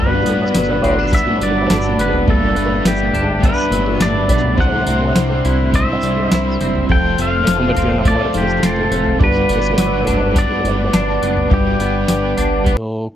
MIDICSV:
0, 0, Header, 1, 7, 480
1, 0, Start_track
1, 0, Key_signature, 1, "major"
1, 0, Tempo, 576923
1, 1899, Time_signature, 4, 2, 24, 8
1, 10625, End_track
2, 0, Start_track
2, 0, Title_t, "Tonewheel organ"
2, 0, Program_c, 0, 16
2, 0, Note_on_c, 0, 62, 73
2, 0, Note_on_c, 0, 74, 64
2, 0, Note_on_c, 0, 78, 70
2, 0, Note_on_c, 0, 83, 81
2, 1882, Note_off_c, 0, 78, 0
2, 1891, Note_on_c, 0, 76, 66
2, 3785, Note_off_c, 0, 83, 0
2, 3786, Note_off_c, 0, 74, 0
2, 3801, Note_on_c, 0, 72, 65
2, 3802, Note_on_c, 0, 84, 79
2, 5702, Note_off_c, 0, 76, 0
2, 5705, Note_off_c, 0, 62, 0
2, 5711, Note_off_c, 0, 72, 0
2, 5740, Note_on_c, 0, 69, 69
2, 5741, Note_on_c, 0, 72, 63
2, 5741, Note_on_c, 0, 77, 66
2, 7617, Note_off_c, 0, 84, 0
2, 7640, Note_off_c, 0, 69, 0
2, 7641, Note_off_c, 0, 72, 0
2, 7641, Note_off_c, 0, 77, 0
2, 7648, Note_on_c, 0, 86, 82
2, 7652, Note_on_c, 0, 71, 71
2, 7652, Note_on_c, 0, 74, 65
2, 7653, Note_on_c, 0, 78, 67
2, 10625, Note_off_c, 0, 71, 0
2, 10625, Note_off_c, 0, 74, 0
2, 10625, Note_off_c, 0, 78, 0
2, 10625, Note_off_c, 0, 86, 0
2, 10625, End_track
3, 0, Start_track
3, 0, Title_t, "Pedal steel guitar"
3, 0, Program_c, 1, 26
3, 0, Note_on_c, 1, 71, 92
3, 953, Note_on_c, 1, 76, 86
3, 973, Note_off_c, 1, 71, 0
3, 1188, Note_off_c, 1, 76, 0
3, 1191, Note_on_c, 1, 74, 89
3, 1674, Note_on_c, 1, 71, 87
3, 1679, Note_off_c, 1, 74, 0
3, 1913, Note_off_c, 1, 71, 0
3, 1916, Note_on_c, 1, 69, 97
3, 2392, Note_on_c, 1, 67, 85
3, 2402, Note_off_c, 1, 69, 0
3, 2874, Note_on_c, 1, 71, 86
3, 2880, Note_off_c, 1, 67, 0
3, 3346, Note_on_c, 1, 74, 96
3, 3361, Note_off_c, 1, 71, 0
3, 3831, Note_on_c, 1, 78, 104
3, 3837, Note_off_c, 1, 74, 0
3, 4785, Note_off_c, 1, 78, 0
3, 4788, Note_on_c, 1, 76, 95
3, 5751, Note_off_c, 1, 76, 0
3, 5755, Note_on_c, 1, 79, 122
3, 5994, Note_off_c, 1, 79, 0
3, 6005, Note_on_c, 1, 77, 103
3, 6720, Note_on_c, 1, 74, 98
3, 6733, Note_off_c, 1, 77, 0
3, 6956, Note_off_c, 1, 74, 0
3, 6969, Note_on_c, 1, 67, 94
3, 7200, Note_off_c, 1, 67, 0
3, 7203, Note_on_c, 1, 69, 96
3, 7638, Note_off_c, 1, 69, 0
3, 7684, Note_on_c, 1, 71, 107
3, 8637, Note_off_c, 1, 71, 0
3, 8640, Note_on_c, 1, 74, 98
3, 9556, Note_off_c, 1, 74, 0
3, 9599, Note_on_c, 1, 67, 95
3, 10625, Note_off_c, 1, 67, 0
3, 10625, End_track
4, 0, Start_track
4, 0, Title_t, "Overdriven electric guitar"
4, 0, Program_c, 2, 29
4, 0, Note_on_c, 2, 55, 80
4, 0, Note_on_c, 2, 62, 84
4, 0, Note_on_c, 2, 66, 87
4, 0, Note_on_c, 2, 71, 88
4, 203, Note_off_c, 2, 71, 0
4, 213, Note_on_c, 2, 71, 56
4, 216, Note_off_c, 2, 55, 0
4, 221, Note_off_c, 2, 62, 0
4, 225, Note_off_c, 2, 66, 0
4, 233, Note_on_c, 2, 66, 49
4, 249, Note_on_c, 2, 62, 46
4, 922, Note_on_c, 2, 55, 64
4, 936, Note_off_c, 2, 71, 0
4, 939, Note_off_c, 2, 62, 0
4, 946, Note_off_c, 2, 66, 0
4, 949, Note_on_c, 2, 62, 59
4, 972, Note_on_c, 2, 66, 61
4, 990, Note_on_c, 2, 71, 72
4, 1888, Note_off_c, 2, 55, 0
4, 1891, Note_on_c, 2, 55, 79
4, 1893, Note_off_c, 2, 62, 0
4, 1899, Note_off_c, 2, 66, 0
4, 1903, Note_on_c, 2, 62, 73
4, 1905, Note_off_c, 2, 71, 0
4, 1909, Note_on_c, 2, 66, 85
4, 1915, Note_on_c, 2, 71, 78
4, 2114, Note_off_c, 2, 71, 0
4, 2124, Note_on_c, 2, 71, 46
4, 2135, Note_off_c, 2, 55, 0
4, 2141, Note_off_c, 2, 62, 0
4, 2144, Note_off_c, 2, 66, 0
4, 2157, Note_on_c, 2, 62, 46
4, 2827, Note_on_c, 2, 55, 62
4, 2846, Note_off_c, 2, 62, 0
4, 2851, Note_off_c, 2, 71, 0
4, 2856, Note_on_c, 2, 62, 55
4, 2877, Note_on_c, 2, 66, 53
4, 2896, Note_on_c, 2, 71, 61
4, 3807, Note_on_c, 2, 48, 69
4, 3812, Note_on_c, 2, 52, 88
4, 3815, Note_off_c, 2, 55, 0
4, 3817, Note_off_c, 2, 62, 0
4, 3818, Note_on_c, 2, 55, 74
4, 3821, Note_on_c, 2, 60, 86
4, 3822, Note_off_c, 2, 66, 0
4, 3825, Note_on_c, 2, 64, 78
4, 3826, Note_off_c, 2, 71, 0
4, 3829, Note_on_c, 2, 72, 86
4, 4033, Note_off_c, 2, 72, 0
4, 4042, Note_off_c, 2, 64, 0
4, 4043, Note_on_c, 2, 72, 56
4, 4051, Note_off_c, 2, 60, 0
4, 4052, Note_on_c, 2, 64, 46
4, 4053, Note_off_c, 2, 48, 0
4, 4055, Note_off_c, 2, 52, 0
4, 4059, Note_off_c, 2, 55, 0
4, 4060, Note_on_c, 2, 60, 43
4, 4073, Note_on_c, 2, 55, 46
4, 4746, Note_off_c, 2, 55, 0
4, 4756, Note_on_c, 2, 55, 59
4, 4776, Note_off_c, 2, 64, 0
4, 4780, Note_off_c, 2, 60, 0
4, 4783, Note_on_c, 2, 60, 56
4, 4806, Note_on_c, 2, 64, 65
4, 4819, Note_off_c, 2, 72, 0
4, 4822, Note_on_c, 2, 72, 67
4, 5727, Note_off_c, 2, 55, 0
4, 5733, Note_on_c, 2, 53, 81
4, 5740, Note_on_c, 2, 57, 81
4, 5742, Note_off_c, 2, 60, 0
4, 5746, Note_on_c, 2, 60, 85
4, 5747, Note_off_c, 2, 64, 0
4, 5750, Note_on_c, 2, 65, 90
4, 5754, Note_off_c, 2, 72, 0
4, 5757, Note_on_c, 2, 69, 88
4, 5961, Note_off_c, 2, 69, 0
4, 5971, Note_on_c, 2, 69, 51
4, 5976, Note_off_c, 2, 53, 0
4, 5978, Note_off_c, 2, 65, 0
4, 5979, Note_off_c, 2, 57, 0
4, 5982, Note_off_c, 2, 60, 0
4, 5987, Note_on_c, 2, 65, 54
4, 6003, Note_on_c, 2, 60, 46
4, 6676, Note_on_c, 2, 57, 55
4, 6694, Note_off_c, 2, 60, 0
4, 6695, Note_off_c, 2, 69, 0
4, 6703, Note_off_c, 2, 65, 0
4, 6704, Note_on_c, 2, 60, 62
4, 6725, Note_on_c, 2, 65, 60
4, 6748, Note_on_c, 2, 69, 64
4, 7644, Note_off_c, 2, 57, 0
4, 7648, Note_on_c, 2, 55, 75
4, 7655, Note_off_c, 2, 60, 0
4, 7659, Note_on_c, 2, 62, 81
4, 7662, Note_off_c, 2, 65, 0
4, 7665, Note_on_c, 2, 66, 81
4, 7670, Note_off_c, 2, 69, 0
4, 7673, Note_on_c, 2, 71, 89
4, 7881, Note_off_c, 2, 71, 0
4, 7891, Note_on_c, 2, 71, 60
4, 7893, Note_off_c, 2, 55, 0
4, 7898, Note_off_c, 2, 66, 0
4, 7899, Note_off_c, 2, 62, 0
4, 7908, Note_on_c, 2, 66, 50
4, 7923, Note_on_c, 2, 62, 46
4, 8600, Note_on_c, 2, 55, 60
4, 8615, Note_off_c, 2, 71, 0
4, 8620, Note_off_c, 2, 62, 0
4, 8624, Note_off_c, 2, 66, 0
4, 8630, Note_on_c, 2, 62, 69
4, 8654, Note_on_c, 2, 66, 64
4, 8672, Note_on_c, 2, 71, 73
4, 9559, Note_off_c, 2, 55, 0
4, 9563, Note_on_c, 2, 55, 77
4, 9564, Note_off_c, 2, 62, 0
4, 9571, Note_off_c, 2, 66, 0
4, 9574, Note_on_c, 2, 62, 83
4, 9576, Note_off_c, 2, 71, 0
4, 9581, Note_on_c, 2, 66, 84
4, 9586, Note_on_c, 2, 71, 82
4, 9794, Note_off_c, 2, 71, 0
4, 9804, Note_on_c, 2, 71, 53
4, 9811, Note_off_c, 2, 55, 0
4, 9816, Note_off_c, 2, 62, 0
4, 9820, Note_off_c, 2, 66, 0
4, 9836, Note_on_c, 2, 62, 47
4, 10517, Note_on_c, 2, 55, 78
4, 10531, Note_off_c, 2, 62, 0
4, 10531, Note_off_c, 2, 71, 0
4, 10541, Note_on_c, 2, 62, 69
4, 10587, Note_on_c, 2, 71, 79
4, 10625, Note_off_c, 2, 55, 0
4, 10625, Note_off_c, 2, 62, 0
4, 10625, Note_off_c, 2, 71, 0
4, 10625, End_track
5, 0, Start_track
5, 0, Title_t, "Clean electric guitar"
5, 0, Program_c, 3, 27
5, 0, Note_on_c, 3, 43, 77
5, 222, Note_on_c, 3, 59, 61
5, 458, Note_on_c, 3, 54, 57
5, 697, Note_on_c, 3, 60, 69
5, 820, Note_off_c, 3, 60, 0
5, 820, Note_on_c, 3, 62, 58
5, 926, Note_off_c, 3, 59, 0
5, 936, Note_on_c, 3, 59, 65
5, 1164, Note_off_c, 3, 54, 0
5, 1174, Note_on_c, 3, 54, 59
5, 1406, Note_off_c, 3, 62, 0
5, 1416, Note_on_c, 3, 62, 67
5, 1646, Note_off_c, 3, 59, 0
5, 1656, Note_on_c, 3, 59, 66
5, 1879, Note_off_c, 3, 43, 0
5, 1889, Note_on_c, 3, 43, 82
5, 2120, Note_off_c, 3, 59, 0
5, 2130, Note_on_c, 3, 59, 58
5, 2377, Note_off_c, 3, 54, 0
5, 2600, Note_off_c, 3, 62, 0
5, 2609, Note_on_c, 3, 62, 69
5, 2837, Note_off_c, 3, 59, 0
5, 2847, Note_on_c, 3, 59, 61
5, 3090, Note_on_c, 3, 54, 58
5, 3317, Note_off_c, 3, 62, 0
5, 3327, Note_on_c, 3, 62, 59
5, 3561, Note_off_c, 3, 59, 0
5, 3571, Note_on_c, 3, 59, 64
5, 3807, Note_on_c, 3, 48, 80
5, 3814, Note_off_c, 3, 43, 0
5, 3861, Note_off_c, 3, 62, 0
5, 3862, Note_off_c, 3, 54, 0
5, 3863, Note_off_c, 3, 59, 0
5, 4049, Note_on_c, 3, 60, 64
5, 4297, Note_on_c, 3, 55, 56
5, 4535, Note_on_c, 3, 64, 66
5, 4773, Note_off_c, 3, 60, 0
5, 4777, Note_on_c, 3, 60, 64
5, 5009, Note_off_c, 3, 55, 0
5, 5019, Note_on_c, 3, 55, 64
5, 5249, Note_off_c, 3, 64, 0
5, 5259, Note_on_c, 3, 64, 64
5, 5496, Note_off_c, 3, 60, 0
5, 5499, Note_on_c, 3, 60, 63
5, 5733, Note_off_c, 3, 48, 0
5, 5738, Note_on_c, 3, 41, 94
5, 5787, Note_off_c, 3, 55, 0
5, 5787, Note_off_c, 3, 64, 0
5, 5976, Note_off_c, 3, 60, 0
5, 5980, Note_on_c, 3, 57, 58
5, 6217, Note_on_c, 3, 53, 62
5, 6459, Note_on_c, 3, 60, 72
5, 6687, Note_off_c, 3, 57, 0
5, 6697, Note_on_c, 3, 57, 65
5, 6929, Note_off_c, 3, 53, 0
5, 6939, Note_on_c, 3, 53, 62
5, 7166, Note_off_c, 3, 60, 0
5, 7176, Note_on_c, 3, 60, 73
5, 7409, Note_off_c, 3, 57, 0
5, 7419, Note_on_c, 3, 57, 69
5, 7656, Note_off_c, 3, 41, 0
5, 7659, Note_on_c, 3, 43, 87
5, 7705, Note_off_c, 3, 60, 0
5, 7707, Note_off_c, 3, 53, 0
5, 7707, Note_off_c, 3, 57, 0
5, 7902, Note_on_c, 3, 59, 60
5, 8141, Note_on_c, 3, 54, 59
5, 8375, Note_on_c, 3, 62, 71
5, 8608, Note_off_c, 3, 59, 0
5, 8618, Note_on_c, 3, 59, 63
5, 8860, Note_off_c, 3, 54, 0
5, 9085, Note_off_c, 3, 62, 0
5, 9095, Note_on_c, 3, 62, 70
5, 9327, Note_off_c, 3, 59, 0
5, 9337, Note_on_c, 3, 59, 61
5, 9561, Note_off_c, 3, 43, 0
5, 9571, Note_on_c, 3, 43, 88
5, 9806, Note_off_c, 3, 59, 0
5, 9816, Note_on_c, 3, 59, 67
5, 10284, Note_off_c, 3, 62, 0
5, 10294, Note_on_c, 3, 62, 70
5, 10526, Note_off_c, 3, 59, 0
5, 10536, Note_on_c, 3, 59, 61
5, 10625, Note_off_c, 3, 43, 0
5, 10625, Note_off_c, 3, 59, 0
5, 10625, Note_off_c, 3, 62, 0
5, 10625, End_track
6, 0, Start_track
6, 0, Title_t, "Analog synth bass"
6, 0, Program_c, 4, 38
6, 0, Note_on_c, 4, 31, 118
6, 190, Note_off_c, 4, 31, 0
6, 221, Note_on_c, 4, 31, 100
6, 432, Note_off_c, 4, 31, 0
6, 459, Note_on_c, 4, 31, 110
6, 670, Note_off_c, 4, 31, 0
6, 698, Note_on_c, 4, 31, 97
6, 1015, Note_off_c, 4, 31, 0
6, 1179, Note_on_c, 4, 31, 108
6, 1390, Note_off_c, 4, 31, 0
6, 1415, Note_on_c, 4, 31, 99
6, 1628, Note_off_c, 4, 31, 0
6, 1655, Note_on_c, 4, 30, 101
6, 1868, Note_off_c, 4, 30, 0
6, 1897, Note_on_c, 4, 31, 97
6, 2109, Note_off_c, 4, 31, 0
6, 2129, Note_on_c, 4, 31, 100
6, 2344, Note_off_c, 4, 31, 0
6, 2371, Note_on_c, 4, 31, 101
6, 2586, Note_off_c, 4, 31, 0
6, 2610, Note_on_c, 4, 31, 107
6, 2931, Note_off_c, 4, 31, 0
6, 3090, Note_on_c, 4, 31, 94
6, 3305, Note_off_c, 4, 31, 0
6, 3328, Note_on_c, 4, 31, 97
6, 3570, Note_on_c, 4, 35, 98
6, 3583, Note_off_c, 4, 31, 0
6, 3785, Note_off_c, 4, 35, 0
6, 3813, Note_on_c, 4, 36, 108
6, 4027, Note_off_c, 4, 36, 0
6, 4055, Note_on_c, 4, 36, 111
6, 4268, Note_off_c, 4, 36, 0
6, 4298, Note_on_c, 4, 36, 104
6, 4509, Note_off_c, 4, 36, 0
6, 4538, Note_on_c, 4, 36, 106
6, 4855, Note_off_c, 4, 36, 0
6, 5017, Note_on_c, 4, 36, 109
6, 5229, Note_off_c, 4, 36, 0
6, 5263, Note_on_c, 4, 36, 105
6, 5472, Note_off_c, 4, 36, 0
6, 5499, Note_on_c, 4, 30, 101
6, 5710, Note_off_c, 4, 30, 0
6, 5739, Note_on_c, 4, 29, 112
6, 5950, Note_off_c, 4, 29, 0
6, 5980, Note_on_c, 4, 29, 107
6, 6191, Note_off_c, 4, 29, 0
6, 6219, Note_on_c, 4, 29, 104
6, 6430, Note_off_c, 4, 29, 0
6, 6461, Note_on_c, 4, 29, 96
6, 6777, Note_off_c, 4, 29, 0
6, 6946, Note_on_c, 4, 29, 101
6, 7154, Note_off_c, 4, 29, 0
6, 7182, Note_on_c, 4, 29, 100
6, 7392, Note_off_c, 4, 29, 0
6, 7418, Note_on_c, 4, 29, 100
6, 7630, Note_off_c, 4, 29, 0
6, 7661, Note_on_c, 4, 31, 124
6, 7871, Note_off_c, 4, 31, 0
6, 7902, Note_on_c, 4, 31, 106
6, 8112, Note_off_c, 4, 31, 0
6, 8143, Note_on_c, 4, 31, 102
6, 8352, Note_off_c, 4, 31, 0
6, 8378, Note_on_c, 4, 31, 101
6, 8695, Note_off_c, 4, 31, 0
6, 8859, Note_on_c, 4, 31, 104
6, 9070, Note_off_c, 4, 31, 0
6, 9103, Note_on_c, 4, 31, 93
6, 9312, Note_off_c, 4, 31, 0
6, 9340, Note_on_c, 4, 30, 105
6, 9551, Note_off_c, 4, 30, 0
6, 9578, Note_on_c, 4, 31, 120
6, 9790, Note_off_c, 4, 31, 0
6, 9817, Note_on_c, 4, 31, 107
6, 10029, Note_off_c, 4, 31, 0
6, 10058, Note_on_c, 4, 31, 109
6, 10270, Note_off_c, 4, 31, 0
6, 10298, Note_on_c, 4, 31, 105
6, 10615, Note_off_c, 4, 31, 0
6, 10625, End_track
7, 0, Start_track
7, 0, Title_t, "Drums"
7, 215, Note_on_c, 9, 54, 67
7, 299, Note_off_c, 9, 54, 0
7, 454, Note_on_c, 9, 38, 127
7, 454, Note_on_c, 9, 54, 102
7, 537, Note_off_c, 9, 38, 0
7, 537, Note_off_c, 9, 54, 0
7, 698, Note_on_c, 9, 43, 68
7, 698, Note_on_c, 9, 54, 60
7, 781, Note_off_c, 9, 43, 0
7, 781, Note_off_c, 9, 54, 0
7, 937, Note_on_c, 9, 36, 88
7, 938, Note_on_c, 9, 43, 57
7, 938, Note_on_c, 9, 54, 65
7, 1021, Note_off_c, 9, 36, 0
7, 1022, Note_off_c, 9, 43, 0
7, 1022, Note_off_c, 9, 54, 0
7, 1176, Note_on_c, 9, 54, 66
7, 1260, Note_off_c, 9, 54, 0
7, 1414, Note_on_c, 9, 54, 88
7, 1415, Note_on_c, 9, 38, 103
7, 1497, Note_off_c, 9, 54, 0
7, 1498, Note_off_c, 9, 38, 0
7, 1658, Note_on_c, 9, 54, 73
7, 1741, Note_off_c, 9, 54, 0
7, 1773, Note_on_c, 9, 43, 64
7, 1856, Note_off_c, 9, 43, 0
7, 1895, Note_on_c, 9, 43, 116
7, 1896, Note_on_c, 9, 36, 112
7, 1978, Note_off_c, 9, 43, 0
7, 1979, Note_off_c, 9, 36, 0
7, 2132, Note_on_c, 9, 54, 62
7, 2215, Note_off_c, 9, 54, 0
7, 2374, Note_on_c, 9, 38, 127
7, 2375, Note_on_c, 9, 54, 106
7, 2457, Note_off_c, 9, 38, 0
7, 2458, Note_off_c, 9, 54, 0
7, 2617, Note_on_c, 9, 43, 59
7, 2617, Note_on_c, 9, 54, 69
7, 2700, Note_off_c, 9, 43, 0
7, 2700, Note_off_c, 9, 54, 0
7, 2855, Note_on_c, 9, 36, 99
7, 2857, Note_on_c, 9, 43, 63
7, 2857, Note_on_c, 9, 54, 59
7, 2938, Note_off_c, 9, 36, 0
7, 2940, Note_off_c, 9, 43, 0
7, 2940, Note_off_c, 9, 54, 0
7, 3096, Note_on_c, 9, 54, 62
7, 3179, Note_off_c, 9, 54, 0
7, 3331, Note_on_c, 9, 54, 95
7, 3333, Note_on_c, 9, 38, 102
7, 3415, Note_off_c, 9, 54, 0
7, 3416, Note_off_c, 9, 38, 0
7, 3570, Note_on_c, 9, 36, 95
7, 3570, Note_on_c, 9, 54, 79
7, 3653, Note_off_c, 9, 36, 0
7, 3653, Note_off_c, 9, 54, 0
7, 3690, Note_on_c, 9, 43, 64
7, 3773, Note_off_c, 9, 43, 0
7, 3808, Note_on_c, 9, 43, 113
7, 3811, Note_on_c, 9, 36, 116
7, 3891, Note_off_c, 9, 43, 0
7, 3894, Note_off_c, 9, 36, 0
7, 4048, Note_on_c, 9, 54, 67
7, 4131, Note_off_c, 9, 54, 0
7, 4289, Note_on_c, 9, 38, 127
7, 4290, Note_on_c, 9, 54, 94
7, 4373, Note_off_c, 9, 38, 0
7, 4373, Note_off_c, 9, 54, 0
7, 4532, Note_on_c, 9, 43, 66
7, 4532, Note_on_c, 9, 54, 69
7, 4616, Note_off_c, 9, 43, 0
7, 4616, Note_off_c, 9, 54, 0
7, 4773, Note_on_c, 9, 43, 60
7, 4773, Note_on_c, 9, 54, 56
7, 4774, Note_on_c, 9, 36, 90
7, 4856, Note_off_c, 9, 43, 0
7, 4856, Note_off_c, 9, 54, 0
7, 4857, Note_off_c, 9, 36, 0
7, 5016, Note_on_c, 9, 54, 62
7, 5099, Note_off_c, 9, 54, 0
7, 5254, Note_on_c, 9, 54, 87
7, 5255, Note_on_c, 9, 38, 101
7, 5337, Note_off_c, 9, 54, 0
7, 5338, Note_off_c, 9, 38, 0
7, 5496, Note_on_c, 9, 54, 71
7, 5579, Note_off_c, 9, 54, 0
7, 5619, Note_on_c, 9, 43, 69
7, 5702, Note_off_c, 9, 43, 0
7, 5734, Note_on_c, 9, 43, 107
7, 5737, Note_on_c, 9, 36, 111
7, 5818, Note_off_c, 9, 43, 0
7, 5820, Note_off_c, 9, 36, 0
7, 5976, Note_on_c, 9, 54, 71
7, 6059, Note_off_c, 9, 54, 0
7, 6215, Note_on_c, 9, 38, 127
7, 6215, Note_on_c, 9, 54, 100
7, 6298, Note_off_c, 9, 38, 0
7, 6299, Note_off_c, 9, 54, 0
7, 6460, Note_on_c, 9, 43, 66
7, 6460, Note_on_c, 9, 54, 61
7, 6543, Note_off_c, 9, 43, 0
7, 6543, Note_off_c, 9, 54, 0
7, 6699, Note_on_c, 9, 43, 64
7, 6699, Note_on_c, 9, 54, 67
7, 6700, Note_on_c, 9, 36, 83
7, 6783, Note_off_c, 9, 36, 0
7, 6783, Note_off_c, 9, 43, 0
7, 6783, Note_off_c, 9, 54, 0
7, 6938, Note_on_c, 9, 54, 71
7, 7022, Note_off_c, 9, 54, 0
7, 7180, Note_on_c, 9, 54, 90
7, 7181, Note_on_c, 9, 38, 102
7, 7263, Note_off_c, 9, 54, 0
7, 7264, Note_off_c, 9, 38, 0
7, 7419, Note_on_c, 9, 54, 72
7, 7502, Note_off_c, 9, 54, 0
7, 7541, Note_on_c, 9, 43, 67
7, 7624, Note_off_c, 9, 43, 0
7, 7659, Note_on_c, 9, 36, 120
7, 7659, Note_on_c, 9, 43, 125
7, 7742, Note_off_c, 9, 36, 0
7, 7742, Note_off_c, 9, 43, 0
7, 7896, Note_on_c, 9, 54, 66
7, 7979, Note_off_c, 9, 54, 0
7, 8135, Note_on_c, 9, 38, 127
7, 8136, Note_on_c, 9, 54, 97
7, 8218, Note_off_c, 9, 38, 0
7, 8219, Note_off_c, 9, 54, 0
7, 8377, Note_on_c, 9, 43, 63
7, 8377, Note_on_c, 9, 54, 70
7, 8461, Note_off_c, 9, 43, 0
7, 8461, Note_off_c, 9, 54, 0
7, 8618, Note_on_c, 9, 36, 87
7, 8619, Note_on_c, 9, 43, 59
7, 8619, Note_on_c, 9, 54, 67
7, 8701, Note_off_c, 9, 36, 0
7, 8702, Note_off_c, 9, 43, 0
7, 8702, Note_off_c, 9, 54, 0
7, 8861, Note_on_c, 9, 54, 66
7, 8944, Note_off_c, 9, 54, 0
7, 9097, Note_on_c, 9, 54, 96
7, 9098, Note_on_c, 9, 38, 115
7, 9180, Note_off_c, 9, 54, 0
7, 9182, Note_off_c, 9, 38, 0
7, 9340, Note_on_c, 9, 54, 80
7, 9423, Note_off_c, 9, 54, 0
7, 9460, Note_on_c, 9, 43, 65
7, 9543, Note_off_c, 9, 43, 0
7, 9578, Note_on_c, 9, 36, 111
7, 9579, Note_on_c, 9, 43, 112
7, 9661, Note_off_c, 9, 36, 0
7, 9662, Note_off_c, 9, 43, 0
7, 9816, Note_on_c, 9, 54, 62
7, 9900, Note_off_c, 9, 54, 0
7, 10054, Note_on_c, 9, 38, 127
7, 10054, Note_on_c, 9, 54, 105
7, 10137, Note_off_c, 9, 38, 0
7, 10137, Note_off_c, 9, 54, 0
7, 10296, Note_on_c, 9, 43, 63
7, 10296, Note_on_c, 9, 54, 69
7, 10379, Note_off_c, 9, 43, 0
7, 10379, Note_off_c, 9, 54, 0
7, 10535, Note_on_c, 9, 43, 65
7, 10535, Note_on_c, 9, 54, 64
7, 10537, Note_on_c, 9, 36, 96
7, 10619, Note_off_c, 9, 43, 0
7, 10619, Note_off_c, 9, 54, 0
7, 10620, Note_off_c, 9, 36, 0
7, 10625, End_track
0, 0, End_of_file